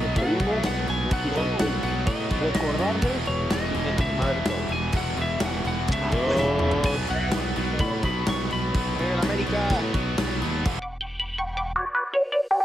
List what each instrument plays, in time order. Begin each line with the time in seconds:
Already playing: fingered electric bass B1, distorted electric guitar B2 F#3 B3, lead electric guitar D#5
0.15 fingered electric bass A2, distorted electric guitar B2 F#3 B3, lead electric guitar F#5, kick, crash
0.40 fingered electric bass B1, distorted electric guitar B2 F#3 B3, kick, crash
0.63 fingered electric bass B1, distorted electric guitar B2 F#3 B3, lead electric guitar F#5, snare, crash
0.87 fingered electric bass B1, distorted electric guitar B2 F#3 B3, lead electric guitar G#5, crash
1.11 fingered electric bass B1, distorted electric guitar B2 F#3 B3, lead electric guitar F#5, kick, crash
1.35 fingered electric bass B1, distorted electric guitar B2 F#3 B3, lead electric guitar D#5, crash
1.59 fingered electric bass B1, distorted electric guitar B2 F#3 B3, lead electric guitar F#5, snare, crash
1.83 fingered electric bass B1, distorted electric guitar B2 F#3 B3, lead electric guitar F#5, crash
2.07 fingered electric bass A2, distorted electric guitar B2 F#3 B3, lead electric guitar D#5, kick, crash
2.30 fingered electric bass B1, distorted electric guitar B2 F#3 B3, kick, crash
2.54 fingered electric bass B1, distorted electric guitar B2 F#3 B3, lead electric guitar D#5, snare, crash
2.78 fingered electric bass F#2, distorted electric guitar B2 F#3 B3, crash
3.02 fingered electric bass E1, distorted electric guitar E2 B2 E3, kick, crash
3.25 fingered electric bass E1, distorted electric guitar E2 B2 E3, lead electric guitar C#5, crash
3.50 fingered electric bass E1, distorted electric guitar E2 B2 E3, lead electric guitar D#5, snare, crash
3.73 fingered electric bass E1, distorted electric guitar E2 B2 E3, crash
3.97 fingered electric bass C#2, distorted electric guitar E2 B2 E3, lead electric guitar E5, kick, crash
4.21 fingered electric bass E1, distorted electric guitar E2 B2 E3, kick, crash
4.45 fingered electric bass E1, distorted electric guitar E2 B2 E3, snare, crash
4.50 lead electric guitar E5
4.68 fingered electric bass E1, distorted electric guitar E2 B2 E3, lead electric guitar G#5, crash
4.92 fingered electric bass E1, distorted electric guitar E2 B2 E3, kick, crash
4.97 lead electric guitar F#5
5.17 fingered electric bass E1, distorted electric guitar E2 B2 E3, crash
5.21 lead electric guitar E5
5.40 fingered electric bass E1, distorted electric guitar E2 B2 E3, snare, crash
5.45 lead electric guitar F#5
5.64 fingered electric bass E1, distorted electric guitar E2 B2 E3, lead electric guitar F#5, crash
5.88 fingered electric bass C#2, distorted electric guitar E2 B2 E3, kick, crash
5.92 lead electric guitar E5
6.12 fingered electric bass E1, distorted electric guitar E2 B2 E3, kick, crash
6.36 fingered electric bass E1, distorted electric guitar E2 B2 E3, lead electric guitar E5, snare
6.59 fingered electric bass E1, distorted electric guitar E2 B2 E3, mid tom
6.71 floor tom
6.83 fingered electric bass B1, distorted electric guitar B2 F#3 B3, lead electric guitar G#5, kick, crash
7.07 fingered electric bass B1, distorted electric guitar B2 F#3 B3, lead electric guitar F#5, crash
7.31 distorted electric guitar B2 F#3 B3, snare, crash
7.56 fingered electric bass B1, distorted electric guitar B2 F#3 B3, crash
7.79 fingered electric bass A2, distorted electric guitar B2 F#3 B3, lead electric guitar B5, kick, crash
8.03 fingered electric bass B1, distorted electric guitar B2 F#3 B3, lead electric guitar B5, kick, crash
8.26 fingered electric bass B1, distorted electric guitar B2 F#3 B3, lead electric guitar C#6, snare, crash
8.51 fingered electric bass B1, distorted electric guitar B2 F#3 B3, lead electric guitar B5, crash
8.74 fingered electric bass B1, distorted electric guitar B2 F#3 B3, kick, crash
8.99 fingered electric bass B1, distorted electric guitar B2 F#3 B3, crash
9.22 fingered electric bass B1, distorted electric guitar B2 F#3 B3, snare, crash
9.46 fingered electric bass B1, distorted electric guitar B2 F#3 B3, crash
9.70 fingered electric bass A2, distorted electric guitar B2 F#3 B3, kick, crash
9.93 fingered electric bass B1, distorted electric guitar B2 F#3 B3, kick, crash
10.18 fingered electric bass B1, distorted electric guitar B2 F#3 B3, snare, crash
10.41 fingered electric bass D#2, distorted electric guitar B2 F#3 B3, crash
10.65 fingered electric bass E1, distorted electric guitar E2 B2 E3, kick, crash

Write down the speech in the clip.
despedimos, no sin antes recordarles que chinguen a su madre todos. Ah. Adiós. Putos. Arriba el América.